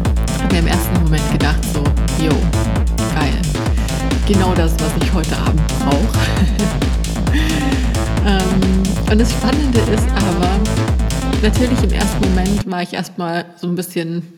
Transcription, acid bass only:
X:1
M:4/4
L:1/16
Q:1/4=133
K:Am
V:1 name="Acid bass" clef=bass
A,, A,, C, C C, A,, A,, A,, C z A, A,, C, A,,, z A,, | A,, A,, C, C C, A,, A,, A,, C z A, A,, C, A,,, z A,, | A,, A,, C, C C, A,, A,, A,, C z A, A,, C, A,,, z A,, | A,, A,, C, C C, A,, A,, A,, C z A, A,, C, A,,, z A,, |
A,, A,, C, C C, A,, A,, A,, C z A, A,, C, A,,, z A,, | A,, A,, C, C C, A,, A,, A,, C2 C, G, A, C, A,, A,, | A,, A,, C, C C, A,, A,, A,, C z A, A,, C, A,,, z A,, |]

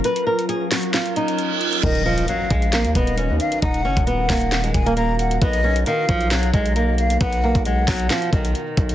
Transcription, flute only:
X:1
M:4/4
L:1/8
Q:1/4=134
K:Ebm
V:1 name="Flute"
z8 | e2 f3 e2 f | g2 g3 a b g | ^d2 f3 d2 f |
^f2 f3 ^d z2 |]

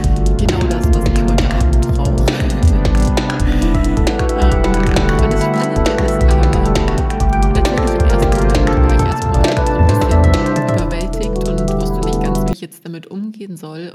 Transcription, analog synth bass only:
X:1
M:4/4
L:1/16
Q:"Swing 16ths" 1/4=134
K:Em
V:1 name="Analog synth bass" clef=bass
G,,,3 G,,, z3 D,, G,,,6 C,, _B,,, | z3 A,,, z3 E,, G,,,2 A,,, z3 E,,,2 | E,,,3 E,,, z3 B,,, E,,,6 A,,, G,,, | z3 E,,, z3 B,,, B,,,2 E,,,4 z2 |
G,,,3 G,,, z3 D,, G,,,6 C,, _B,,, | z3 A,,, z3 E,, A,, z E,,2 z4 | E,,,16 |]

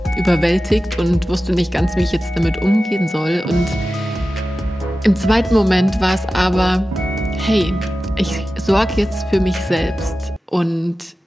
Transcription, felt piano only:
X:1
M:4/4
L:1/8
Q:1/4=139
K:C#m
V:1 name="Felt piano" clef=bass
z8 | z8 | [C,G,CE]8- | [C,G,CE]8 |
[C,D,G,F]8- | [C,D,G,F]8 |]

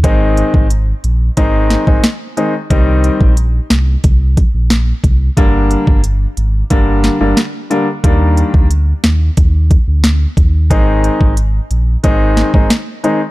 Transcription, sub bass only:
X:1
M:4/4
L:1/16
Q:1/4=90
K:Ablyd
V:1 name="Sub bass" clef=bass
A,,,3 A,,,3 B,,,2 A,,,3 A,,, z4 | C,,3 B,,,3 C,,2 C,,3 B,,,3 C,,2 | G,,,3 G,,,3 A,,,2 G,,,3 G,,, z4 | E,,3 D,,3 E,,2 E,,3 D,,3 E,,2 |
A,,,3 A,,,3 B,,,2 A,,,3 A,,, z4 |]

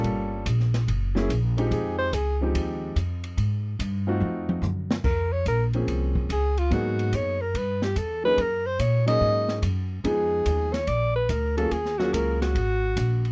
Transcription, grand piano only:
X:1
M:4/4
L:1/8
Q:"Swing" 1/4=144
K:Fm
V:1 name="Grand piano"
[G,^A,D^E=A]2 z3 [_G,B,D_F_A] z [=F,_A,C_E=G]- | [F,A,CEG]2 z [F,A,CEG]3 z2 | z3 [=A,CEF_G]3 z2 | [K:Bbm] z3 [F,B,CDA]3 z2 |
[G,B,_CEA]3 z4 [^F,B,^CEA] | z3 [G,B,DEA]3 z2 | [F,A,_CEA]3 z4 [G,B,DFA] | z [G,B,DFA]3 z4 |]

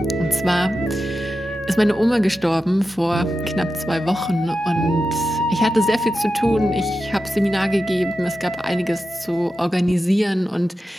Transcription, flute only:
X:1
M:4/4
L:1/8
Q:1/4=73
K:C#dor
V:1 name="Flute"
e2 c4 z2 | d2 f g a3 g | f e6 z |]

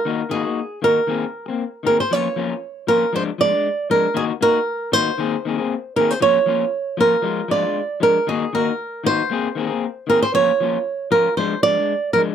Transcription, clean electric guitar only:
X:1
M:4/4
L:1/16
Q:1/4=117
K:Bbm
V:1 name="Clean electric guitar"
[E,B,EG] z [E,B,EG] [B,EG] z2 [E,B,EG] z [E,B,CA] z2 [B,C] z2 [E,B,CA] z | [F,B,DF] z [F,B,DF] z3 [F,B,DF] z [F,A,=D] z [F,A,D] [A,D] z2 [F,A,D] z | [E,B,EG] z [B,EG] z3 [E,B,EG] z [E,B,CA] z [E,B,CA] [B,CA] z2 [E,B,CA] z | [F,B,DF] z [F,B,DF] z3 [F,B,DF] z [F,A,F] z [F,A,=DF] [A,DF] z2 [F,A,D] z |
[E,B,EG] z [E,B,EG] z3 [E,B,EG] z [B,CA] z [E,B,CA] [B,CA] z2 [E,B,CA] z | [F,B,DF] z [F,B,DF] z3 [F,DF] z [F,A,=D] z [F,A,D] [A,D] z2 [F,A,D] z |]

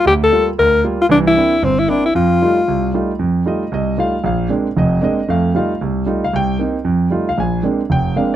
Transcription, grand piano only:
X:1
M:4/4
L:1/8
Q:"Swing" 1/4=229
K:Fmix
V:1 name="Grand piano"
z8 | z8 | z8 | z2 e2 e2 f2 |
f2 z2 e2 e2 | f2 f2 z3 f | g2 z4 z f | _a2 z2 g2 f z |]
V:2 name="Grand piano"
D,,2 [G,B,F] z D,,2 [G,B,F] z | [C,,=E,]2 [B,CD=E] z G,,,2 [B,CDE] z | F,,2 [G,A,EF] z C,,2 [G,A,EF] z | F,,2 [G,A,EF] z C,,2 [G,A,EF] z |
B,,,2 [_A,B,CD] z [F,,,F,,]2 [A,B,CD] z | [F,,A,]2 [G,A,EF] z C,,2 [G,A,EF] z | C,,2 [B,CE] z F,,2 [G,A,EF] z | B,,,2 [_A,B,CD] z F,,,2 [A,B,CD] z |]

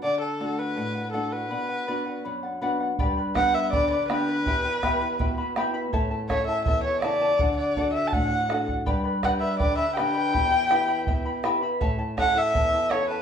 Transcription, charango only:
X:1
M:2/4
L:1/16
Q:1/4=82
K:Glyd
V:1 name="Charango"
[Adf] [df] [Adf] [df] [Adf] [df] [Adf] [df] | [Bdf] f [Bdf] [df] [Bdf] [df] [Bdf] [df] | [GBdgb] [Bdb] [GBdgb] [Bdb] [Bdgb] [Bdb] [GBdgb] [Bdb] | [EGegb] [Eeb] [EGegb] [Eeb] [Eegb] [Eeb] [EGegb] [Eeb] |
[EAcea] [EAa] [EAcea] [EAa] [EAea] [EAa] [EAcea] [EAa] | [Adf] [df] [Adf] [df] [Adf] [df] [Adf] [df] | [GBdgb] [Bdb] [GBdgb] [Bdb] [Bdgb] [Bdb] [GBdgb] [Bdb] | [EGegb] [Eeb] [EGegb] [Eeb] [Eegb] [Eeb] [EGegb] [Eeb] |
[EAcea] [EAa] [EAcea] [EAa] [EAea] [EAa] [EAcea] [EAa] |]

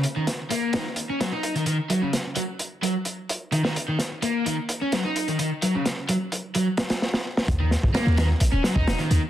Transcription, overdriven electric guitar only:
X:1
M:4/4
L:1/16
Q:1/4=129
K:Ebm
V:1 name="Overdriven electric guitar" clef=bass
z E, z2 B,2 E, z2 D G, E2 E, E, z | G, D, z2 G, z3 G, z4 z E, E, | z E, z2 B,2 E, z2 D G, E2 E, E, z | G, D, z2 G, z3 G, z6 z |
z E, z2 B,2 E, z2 D G, E2 E, E, z |]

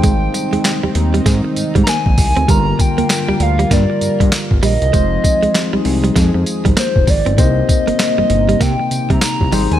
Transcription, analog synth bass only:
X:1
M:4/4
L:1/16
Q:"Swing 16ths" 1/4=98
K:Cm
V:1 name="Analog synth bass" clef=bass
A,,,2 z E,, z E,, E,,2 A,, z A,, A,, z B,,, C,, D,, | G,,,2 z D,, z D,, D,,2 G,, z G,, G,, z G,,, B,,, C,, | F,,,2 z C,, z C,, C,,2 F,, F,, z A,,, z F,,, A,,, G,,, | C,,2 z G,,, z G,,, G,,,2 C, z C, C, z C,, A,,, E,, |]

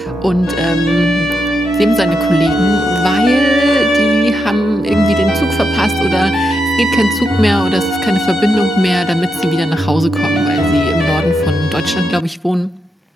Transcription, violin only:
X:1
M:3/4
L:1/16
Q:1/4=74
K:Bm
V:1 name="Violin"
z2 c2 d4 e4 | f4 d6 z2 | e2 g4- g a b4 | f12 |
z2 d f e2 d B c4 |]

